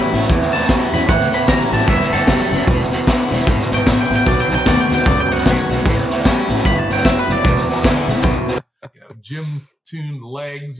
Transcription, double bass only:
0.14 A1
0.29 E2
0.93 E2
1.09 A1
1.73 A1
1.88 G1
2.13 G1
2.27 F#1
2.52 F#1
2.67 E1
3.32 E1
3.47 G#1
3.72 G#1
3.86 A1
4.11 A1
4.26 B1
4.51 B1
4.66 D#2
4.91 D#2
5.06 C#2
5.30 C#2
5.46 B1
5.70 B1
5.85 A1
6.50 A1
6.65 G1
6.90 G1
7.05 F#1
7.29 F#1
7.45 E1
8.08 E1
8.24 B1

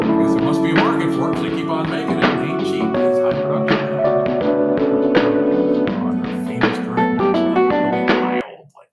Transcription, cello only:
0.02 D2
1.34 E2
2.08 E2
2.22 E2
2.59 G2
2.81 A2
2.95 B2
3.54 A2
4.27 B2
4.42 A2
5.51 F#2
5.88 G2
6.47 F#2
7.20 G2
7.35 F#2

